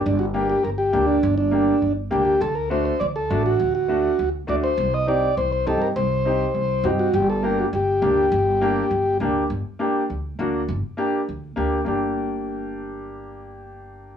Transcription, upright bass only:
\new Staff \with { instrumentName = "Upright bass" } { \clef bass \time 4/4 \key g \minor \tempo 4 = 203 g,,2 g,,4 d,4 | g,,2 g,,4 d,4 | d,2 d,4 a,,4 | d,2 d,4 d,4 |
c,2 c,4 g,4 | c,2 c,4 g,4 | g,,2 g,,4 d,4 | g,,2 g,,4 d,4 |
g,,8 r4. d,4 d,4 | g,,8 r4. d,4 d,4 | g,,1~ | g,,1 | }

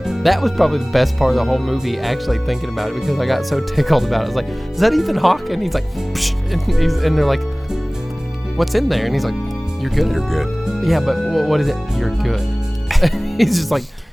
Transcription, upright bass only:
\new Staff \with { instrumentName = "Upright bass" } { \clef bass \time 4/4 \key a \major \tempo 4 = 122 fis,8 fis,4. cis,4. fis,8 | b,,8 b,,4. fis,4. a,,8 | gis,,8 gis,,4. g,,4. g,,8 | fis,,8 fis,,4. cis,4. fis,,8 |
b,,8 b,,4. bes,,4. e,8 | a,,8 a,,4. e,4. a,,8 | a,,8 a,,4. e,4. a,,8 | }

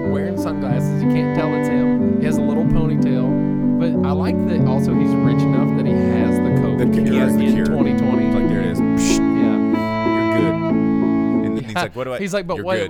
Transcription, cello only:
\new Staff \with { instrumentName = "Cello" } { \time 6/8 \key g \lydian \tempo 4. = 62 r8 g4 b4. | a4. g4. | r8 a4 cis'4. | b4. a4. |
b4. cis'4. | e'4. cis'4. | }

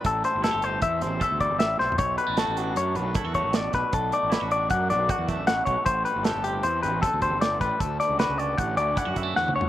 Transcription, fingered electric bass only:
\new Staff \with { instrumentName = "Fingered electric bass" } { \clef bass \time 5/4 \key a \mixolydian \tempo 4 = 155 a,,8 r16 g,,8 g,,8. e,8 a,,8 r16 d,8 g,,16 a,,8 b,,8 | b,,8 r16 a,,8 a,,8. fis,8 b,,8 r16 e,8 a,,8. b,,16 r16 | b,,8 r16 a,,8 a,,8. fis,8 b,,8 r16 e,8 a,,8. b,,16 r16 | a,,8 r16 g,,8 g,,8. e,8 a,,8 r16 d,8 g,,8. a,,16 r16 |
d,8 r16 cis,8 cis,8. a,,8 d,8 r16 fis,16 fis,8 e,8 d,8 | }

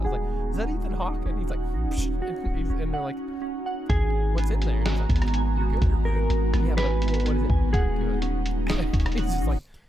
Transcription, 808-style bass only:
\new Staff \with { instrumentName = "808-style bass" } { \clef bass \time 4/4 \key gis \minor \tempo 4 = 125 dis,,2~ dis,,8 dis,,4 ais,,16 dis,,16 | dis,,8 r8 dis,,8 dis,,8 r2 | gis,,2~ gis,,8 gis,,4. | gis,,4 gis,,8 gis,,2 gis,,8 |
dis,,2~ dis,,8 dis,,4 ais,,16 dis,,16 | }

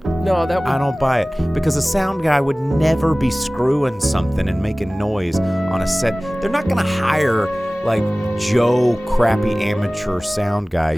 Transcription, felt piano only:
<<
  \new Staff \with { instrumentName = "Felt piano" } { \time 6/8 \key e \major \tempo 4. = 46 << { r2. | r2 e''8 gis''8 | r2. | r2. | } \\ { <gis e' fis' dis''>4 r8 <gis e' fis' dis''>4 r8 | <b e' gis' cis''>4 r8 <b e' gis' cis''>4 r8 | <a e' fis' cis''>4 r8 <a e' fis' cis''>4 r8 | <gis dis' fis' bis'>4 r8 <gis dis' fis' bis'>4 r8 | } >> }
  \new Staff \with { instrumentName = "Felt piano" } { \clef bass \time 6/8 \key e \major <e, e>2. | <cis, cis>2. | <fis,, fis,>2. | <gis,, gis,>2. | }
>>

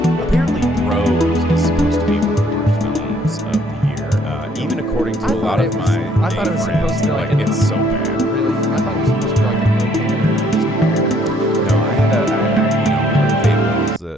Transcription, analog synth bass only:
\new Staff \with { instrumentName = "Analog synth bass" } { \clef bass \time 4/4 \key e \dorian \tempo 4 = 103 e8 e8 b8 b8 e'8 e8 d'8 gis8 | \key a \minor a,8 a,8 e'8 e8 a8 d8 a,8 r8 | c'8 e'8 a8 c8 a,8 a,8 e'8 e8 | a8 d8 a,8 r8 c'8 e'8 a8 c8 |
a,8 a,8 e'8 e8 a8 e8 c'8 r8 | a,8 a,8 e'8 a8 a8 d8 a,8 r8 | }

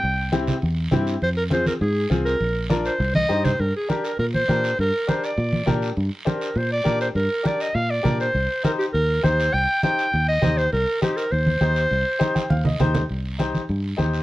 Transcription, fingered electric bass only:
\new Staff \with { instrumentName = "Fingered electric bass" } { \clef bass \time 4/4 \key c \minor \tempo 4 = 202 c,2 e,4 g,4 | f,2 aes,4 c,4 | bes,,2 c,4 g,4 | g,8 r4. bes,4 bes,4 |
g,8 r4. bes,4 bes,4 | g,8 r4. bes,4 bes,4 | g,8 r4. bes,4 bes,4 | c,8 r4. ees,4 ees,4 |
c,8 r4. ees,4 ees,4 | c,8 r4. ees,4 ees,4 | c,8 r4. ees,4 ees,4 | c,2 g,4 ees,4 | }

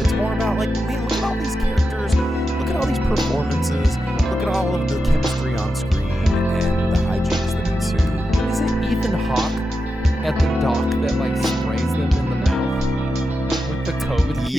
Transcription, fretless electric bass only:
\new Staff \with { instrumentName = "Fretless electric bass" } { \clef bass \time 6/8 \key a \minor \tempo 4. = 58 a,,2~ a,,8 cis,8 | d,4 c,4 e,8 b,,8 | c,2~ c,8 e,,8 | f,,4 e,,4 g,,8 gis,,8 |
a,,2~ a,,8 cis,8 | d,4 c,4 e,8 b,,8 | c,2~ c,8 gis,,8 | }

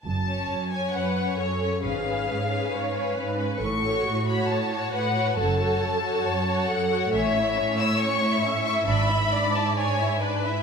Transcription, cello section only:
\new Staff \with { instrumentName = "Cello section" } { \clef bass \time 4/4 \key fis \minor \tempo 4 = 136 fis,4 fis,4 fis,4 fis,4 | gis,4 gis,4 gis,4 gis,4 | a,4 a,4 a,4 a,4 | fis,4 fis,4 fis,4 fis,4 |
\key a \major a,1 | gis,1 | }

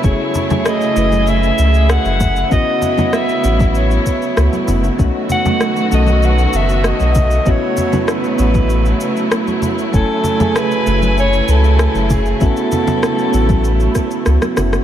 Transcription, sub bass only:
\new Staff \with { instrumentName = "Sub bass" } { \clef bass \time 4/4 \key a \lydian \tempo 4 = 97 fis,,16 r4 r16 fis,,4 cis,8 r16 fis,,8. | a,,16 r4 r16 a,,4 r8 cis,16 r16 fis,,16 r16 | b,,16 r4 r16 b,,4 fis,,8 r16 b,,8. | a,,16 r4 r16 a,,4 r4. |
fis,,16 r4 r16 fis,,4 cis,8 r16 fis,,8. | a,,16 r4 r16 a,,4 r8 cis,16 r16 fis,,16 r16 | }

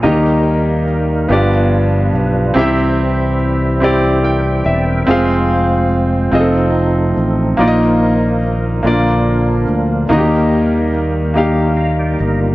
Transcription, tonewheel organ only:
\new Staff \with { instrumentName = "Tonewheel organ" } { \time 6/8 \key ees \major \tempo 4. = 48 << { r2. | r2 <e' bes' g''>16 <g' c''>16 <g' d''>16 <bes' e''>16~ | <bes' e''>16 r2 r8. | r2. |
r2 <f'' bes''>16 <d'' g''>16 <bes' ees''>16 <f' bes'>16 | } \\ { <g bes ees' aes' bes'>4. <g d' f' b'>4. | <c' e'>2. | <aes c' f' c''>4. <f c' ees' a'>4. | <f bes ees' bes'>4. <f bes d' bes'>4. |
<g bes ees' bes'>2. | } >> }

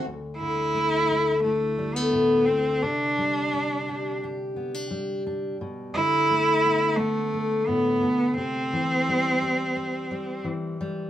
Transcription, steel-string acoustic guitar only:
\new Staff \with { instrumentName = "Steel-string acoustic guitar" } { \clef bass \time 4/4 \key c \lydian \tempo 4 = 86 << { r4 a8 a8 e'8 g16 a4~ a16 | r4 d'8 g'8 g'8 b16 d'8. d'8 | r4 a8 b8 b8 a4. | r4 g8 g'8 c'8 g4 g8 | } \\ { d,8 d2~ d8 a,8 r8 | c8 g2~ g8 g4 | b,8 d2~ d8 a,8 b,8 | c8 e2~ e8 e4 | } >> }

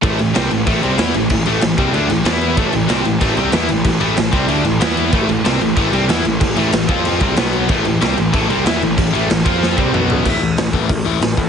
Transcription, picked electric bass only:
\new Staff \with { instrumentName = "Picked electric bass" } { \clef bass \time 4/4 \key a \minor \tempo 4 = 188 a,,8 a,,8 c,8 a,,8 a,,8 c,8 e,8 a,,8 | a,,8 a,,8 a,,8 c,8 d,8 a,,8 e,4 | a,,8 a,,8 c,8 a,,8 a,,8 c,8 e,8 a,,8 | a,,8 a,,8 a,,8 c,8 d,8 a,,8 e,4 |
a,,8 a,,8 c,8 a,,8 a,,8 c,8 e,8 a,,8 | a,,8 a,,8 a,,8 f,4 c,8 b,,4 | a,,8 a,,8 c,8 a,,8 a,,8 c,8 e,8 a,,8 | a,,8 a,,8 a,,8 f,4 c,8 b,,4 |
a,,8 a,,8 a,,8 a,,8 a,,8 a,,8 a,,8 a,8 | }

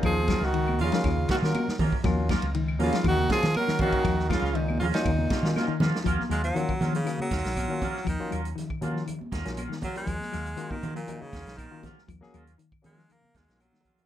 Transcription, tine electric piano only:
\new Staff \with { instrumentName = "Tine electric piano" } { \time 4/4 \key ees \minor \tempo 4 = 119 <ges bes des' ees'>16 r4 r16 <des' f'>16 <ges bes des' f'>16 r8. <ges bes des' f'>8 r8. | <ges bes des' f'>8 r4 <ges bes des' f'>16 r8. <ges bes des' f'>16 r8. <ges bes des' f''>8~ | <ges bes des' f''>16 r4 r16 <des' f'>16 <ges bes des' f'>16 r8. <ges bes des' f'>8 r8. | r4 <ges bes des' f'>16 r8. <ges bes des' aes'>8 r8. <ges bes des' f'>16 r8 |
r16 <ges bes des' f'>8 r8. <ges bes des' f'>8 r8. <ges bes des' f'>16 r8. <ges bes des' f'>16~ | <ges bes des' f'>16 r8. <ges bes des' f'>16 r8. <ges bes des' ees'>8 r8. <ges bes des' f'>16 r8 | r16 <ges bes des' aes'>8 r8. <ges bes des' aes'>8 r8. <ges bes des' f'>16 r8. <ges bes des' f'>16 | }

